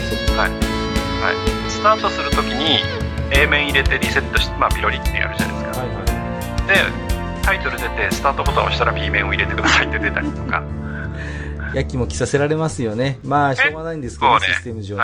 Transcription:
Already playing: A#1 F3 A#3 D4 F4 C#5
0.11 closed hi-hat
0.27 A1 A2 E3 A3 C#4 E4 C#5, kick, closed hi-hat
0.45 closed hi-hat
0.60 A1 A2 A3 C#4 E4 A4 C#5, kick, snare, crash
0.94 A1 A2 A3 C#4 E4 C#5, kick, snare
1.46 A1 A2 A3 C#4 E4 C#5, kick, snare
1.65 A4
1.99 C#5
2.31 A1 A2 A3 C#4 E4 C#5, kick, snare, crash
2.67 mid tom
2.84 mid tom
3.01 floor tom
3.18 floor tom
3.34 D2 D3 F3 A3 E4 D5 E5 A5, kick, closed hi-hat
3.69 D2 F3, closed hi-hat
3.86 kick
4.03 D2 A3, snare, closed hi-hat
4.37 A1 F3, kick, closed hi-hat
4.71 D2 A3, kick, closed hi-hat
5.05 D2 E4, kick, closed hi-hat
5.39 D2 F3 A3 E4 D5, snare, closed hi-hat
5.73 A1 A3, closed hi-hat
6.06 A#1 A#2 F3 A#3 D4 F4 C5 A#5, kick, closed hi-hat
6.41 A#1 F3, closed hi-hat
6.58 kick
6.75 A#1 C4, snare, closed hi-hat
7.09 F1 F3, kick, closed hi-hat
7.43 A#1 A#3, kick, closed hi-hat
7.61 C4
7.78 A#1 D4, closed hi-hat
8.11 A#1 F3, snare, closed hi-hat
8.41 F3
8.45 D2 F3 D4 E4 A4 E5, kick, crash
8.51 A3
8.58 E4

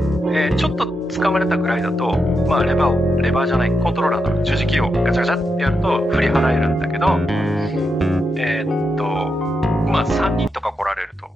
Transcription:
Already playing: C#2 F3 D#4 F#4 A4 C#5
0.23 F3 D#4 F#4 A4
0.27 C5
0.51 C2
1.17 F3 D#4 F#4 A4
1.21 C#5
1.66 C5 F5
2.13 E1 A4 D#5
2.38 F#4 C#5
2.57 F1 F3 F4 G#4 C5 C#5
2.62 D#5
3.54 A#1
3.98 F3 F4 G#4 C5 C#5
4.02 D#5
4.26 G#1
4.47 G#1
4.92 A#1 F3 F4 G#4 C5 C#5
4.96 F5
5.41 muted picked electric bass stroke
5.67 G#1
5.85 F3 F4 G#4 C5 C#5
5.90 D#5
6.13 D2
6.32 D#2 D#3 C#4 F4 G#4
6.36 F5
6.41 F#4
6.82 muted picked electric bass stroke
7.07 F2
7.29 G#2
7.73 D#3 C#4 F4 G#4
7.77 C5
7.82 F#4
8.01 F#2
8.66 D#3 C#4 F#4 G#4
8.71 F#5
9.16 A#5 D#6
9.41 F#5 C6
9.63 A1 F5 A#5
9.88 C#5 F#5
10.07 A#1 A#2 F3 C#4 G#4 C5
10.12 D#5

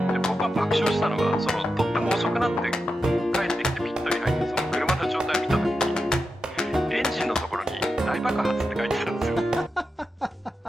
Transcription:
Already playing: F#2 C#3 F#3 A#3 F#4
0.09 F#3 A#3 C#4 F#4
0.24 A#3, muted nylon-string guitar stroke, clap
0.39 F#3 A#3 C#4 F#4
0.55 G#2 D#3 B3 D#4 G#4, muted nylon-string guitar stroke
0.71 D#3 G#3 B3 D#4 G#4 A#4
0.78 D#3 G#3 B3 D#4 G#4
0.82 D#3 G#3 B3 D#4 G#4
0.87 G#2 D#3 G#3 B3 D#4 G#4, clap
1.02 G#3 B3 D#4 G#4
1.17 G#2 D#3 G#3 B3 D#4 G#4 A#4
1.32 G#3 B3 D#4 G#4
1.48 F#2 B4, muted nylon-string guitar stroke, clap
1.65 G#2, clap
1.79 A#2 F3 A#3 D4 A#4, muted nylon-string guitar stroke
1.96 D3 A#3 D4 F4
2.01 D3 A#3 D4 F4
2.06 D3 A#3 D4 F4
2.10 A#2 D3 F3 A#3 D4 F4 G#4, clap
2.25 A#3 D4 F4, clap
2.41 F2 A#2 D3 A#3 D4 F4 A#4
2.56 A#3 D4 F4
2.72 muted nylon-string guitar stroke, clap
2.88 F3
3.02 A#2 F3 A#3 D4 F4, cajon bass
3.18 A#3 D4 F4
3.34 F3 A#3 D4 F4, cajon slap, clap
3.48 A#3 D4 F4, clap
3.64 muted nylon-string guitar stroke, cajon bass, clap
3.79 A#3 D4 F4
3.96 cajon slap
4.10 A#3 D4 F4, cajon slap, clap
4.25 B2 D#3 B3 D#4 F#4, cajon bass
4.41 B3 D#4 F#4
4.56 D#3 B3 D#4 F#4, cajon slap, clap
4.72 B3 D#4 F#4, clap
4.87 muted nylon-string guitar stroke, cajon bass, clap
5.03 B3 D#4 F#4
5.20 cajon slap
5.34 B3 D#4 F#4, clap
5.49 C#3 F3 G#3 C#4 F4, cajon bass
5.65 G#3 C#4 F4
5.80 F3 G#3 C#4 F4, cajon slap, clap
5.96 G#3 C#4 F4, clap
6.11 muted nylon-string guitar stroke, cajon bass, clap
6.44 cajon slap
6.58 G#3 C#4 F4, cajon slap, clap
6.73 D#3 A#3 D#4 F#4, cajon bass, cajon slap
6.88 A#3 D#4 F#4
7.03 D#3 A#3 D#4 F#4, cajon slap, clap
7.20 A#3 D#4 F#4, clap
7.35 muted nylon-string guitar stroke, cajon bass, cajon slap, clap
7.53 F4
7.60 F#4
7.67 G#4, cajon slap
7.81 A#3 D#4 F#4 A#4, cajon slap, clap
7.97 C#3 F3 G#3 C#4 F4 C5, cajon bass, cajon slap
8.13 G#3 C#4 F4 C#5
8.29 F3 G#3 C#4 F4, cajon slap
8.44 G#3 C#4 F4 C5
8.60 muted nylon-string guitar stroke, cajon bass, cajon slap
8.75 G#3 C#4 F4 A#4
8.91 C#3 G#4, cajon slap
9.06 C3 G#3 C#4 F4 G4
9.21 A#2 D#3 A#3 D#4 F4, cajon bass, cajon slap
9.37 A#3 D#4 F4
9.52 D#3 A#3 D#4 F4, cajon slap

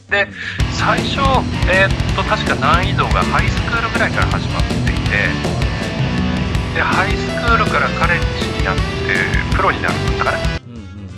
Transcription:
0.60 E1 E2 B2 E3, kick, crash
0.78 A1 A2 E3 A3, crash
0.97 E1 E2 B2, snare, crash
1.15 G1 G2 D3 G3, crash
1.25 kick
1.34 E1 E2 B2, kick, crash
1.53 A#1 A#2 F3 A#3, crash
1.62 kick
1.72 E1 E2 B2, snare, crash
1.90 E1 E2 B2 E3, kick, crash
2.00 kick
2.08 B1 B2 F#3 B3, kick, crash
2.26 D2 D3 A3 D4, crash
2.45 E1 E2 B2, snare, crash
2.63 E1 E2 B2 E3, crash
2.74 kick
2.83 E1 E2 B2, kick, crash
3.01 D2 D3 A3 D4, crash
3.11 kick
3.19 D2 D3 A3 D4, snare, crash
3.38 B1 B2 F#3 B3, kick, crash
3.48 kick
3.56 E1 E2 B2 E3, kick, crash
3.74 A1 A2 E3 A3, crash
3.93 E1 E2 B2, snare, crash
4.12 G1 G2 D3 G3, crash
4.22 kick
4.31 E1 E2 B2, kick, crash
4.49 A#1 A#2 F3 A#3, crash
4.60 kick
4.68 E1 E2 B2, snare, crash
4.87 E1 E2 B2 E3, kick, crash
4.97 kick
5.05 B1 B2 F#3 B3, kick, crash
5.23 D2 D3 A3 D4, crash
5.43 E1 E2 B2, snare, crash
5.62 A1 A2 E3 A3, kick, crash
5.81 snare
5.98 B1 B2 F#3 B3, high tom
6.18 mid tom
6.35 E1 E2 B2 E3, floor tom
6.55 E1 E2 B2 E3, kick, open hi-hat
6.92 G1 G2 D3 G3 G4, snare, open hi-hat
7.10 E1 E2 B2 E3, kick
7.29 E5, open hi-hat
7.47 E2 E3 B3 E4 B4, kick
7.66 B1 B2 F#3 B3, snare, open hi-hat
7.86 C5
8.03 D2 D3 A3 D4 B4, kick, open hi-hat
8.22 E1 E2 B2 E3, kick
8.41 A4, snare, open hi-hat
8.59 D2 D3 A3 D4, kick
8.78 E1 E2 B2 E3 G4, kick, open hi-hat
9.15 G1 G2 D3 G3, snare, open hi-hat
9.34 E1 E2 B2 E3, kick
9.52 E1 E2 B2 E3, kick, open hi-hat
9.88 G1 G2 D3 G3 G4, snare, open hi-hat
10.07 E1 E2 B2 E3, kick
10.26 E5, open hi-hat
10.44 E2 E3 B3 E4 B4, kick

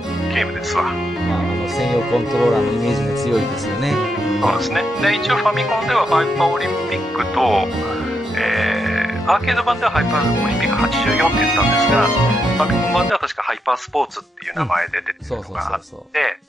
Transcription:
0.02 G#3 C#4 G#4
0.06 F2 C#5 F5
0.20 D#4
0.33 F4 G#4 C#5 F5
0.61 F2 G#4 C#5 F5
0.76 F#4
0.88 F4 G#4 C#5 F5
1.16 F2 D#4 G#4 C#5 F5
1.31 C#4
1.44 F4 G#4 C#5 F5
1.68 C#3 C#4 G#4 C#5 F5
1.98 F4 G#4 C#5 F5
2.13 D#4
2.25 C#3 C#4 G#4 C#5 F5
2.53 C4 G#4 C#5 F5
2.67 A#3
2.80 C#3 G#4 C#5 F5
3.07 G#4 C#5 F5
3.32 A2 C4 F4 C5 F5
3.49 C#4
3.62 A2 D#4 C5 F5
3.89 A2 F#4 C5 F5
4.04 F4
4.16 A2 D#4 C5 F5
4.42 A#2 C#4 F4 A#4 C#5 F5
4.58 C4
4.71 A#2 C#4 A#4 C#5 F5
4.95 G#3 D#4 G#4 G#5
4.99 C3 D#4 D#5
5.14 F#4
5.26 C3 G#4 D#5 G#5
5.53 C3 G#4 C5 D#5 G#5
5.68 A#4
5.81 C3 G#4 D#5 G#5
6.06 C#3 C#4 F4 G#4 C#5 F5
6.23 F#4
6.36 C#3 G#4 C#5 F5
6.59 A#3 C#4
6.63 F#2 F#4 A#4 C#5 F#5
6.78 F4
6.91 F#2 D#4 A#4 C#5 F#5
7.18 F#2 C#4 A#4 C#5 F#5
7.33 C4
7.46 F#2 A#3 A#4 C#5 F#5
7.70 D#2 A#3 C4 D#4 A#4 C5 F#5
8.01 D#2 C4 A#4 C5 F#5
8.16 A#3
8.24 A3 C4
8.28 F2 A3 A4 C5 F5
8.56 F2 A4 C5 F5
8.84 F2 A4 C5 F5
9.12 F2 A4 C5 F5
9.40 F2 A4 C5 F5
9.67 F2 A4 C5 F5
9.95 A#1 A#2 F3 A#3 A#4 F5
10.09 C#4 A#4
10.23 A#1 A#2 A#3 G#4
10.36 G#3 C#4 A#4 C5 G#5
10.50 A#1 A#2 F#3 A#3 F4 A#4 F#5
10.64 G#3 A#3 C#4 C5 G#5
10.78 A#1 A#2 A#3 C#4 C#5 A#5
10.92 C#4 A#4 F5 C#6
11.06 A1 A2 C4 D#4 D#5 C6
11.19 C#4 F4 F5 C#6
11.33 A1 A2 D#4 F#5 D#6
11.47 F4
11.60 A#1 A#2 C#4 F5 C#6
11.74 F4 A#4
11.88 A#1 A#2 A#3 C#4 G#4 C#5 A#5
12.01 C4 F4 A#4 D#5 C6
12.15 A#1 A#2 A#3 C#4 F4 C#5 A#5
12.28 G#3 A#3 F4 C5 G#5
12.42 A#1 A#2 F#3 C#4 A#4 F#5
12.56 F4 A#4
12.69 A#1 A#2 F3 C#4 A#4 F5
12.84 A#3 F4
12.97 A#1 A#2 C#4

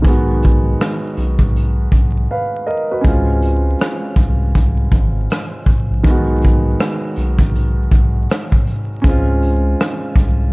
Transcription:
0.02 B1 D#3 G#3, kick, closed hi-hat
0.06 B3 F#4
0.42 kick, closed hi-hat
0.81 cross-stick, closed hi-hat
1.17 B1, closed hi-hat
1.39 kick
1.56 closed hi-hat
1.92 B1, kick, closed hi-hat
2.31 B4 F5
2.66 A#4 D#5
2.91 F#4 B4
3.01 C#2 G#3 C#4, kick, closed hi-hat
3.06 C4 F4
3.42 closed hi-hat
3.81 cross-stick, closed hi-hat
4.16 C2, kick, closed hi-hat
4.55 kick, closed hi-hat
4.92 G#1, kick, closed hi-hat
5.30 cross-stick, closed hi-hat
5.66 kick, closed hi-hat
5.90 A#1
6.03 B1 D#3 G#3, kick, closed hi-hat
6.08 B3 F#4
6.42 kick, closed hi-hat
6.80 cross-stick, closed hi-hat
7.16 B1, closed hi-hat
7.39 kick
7.55 closed hi-hat
7.91 B1, kick, closed hi-hat
8.30 cross-stick, closed hi-hat
8.52 kick
8.67 closed hi-hat
9.02 C#2 G#3 C#4, kick, closed hi-hat
9.07 C4 F4
9.42 closed hi-hat
9.80 cross-stick, closed hi-hat
10.16 C2, kick, closed hi-hat

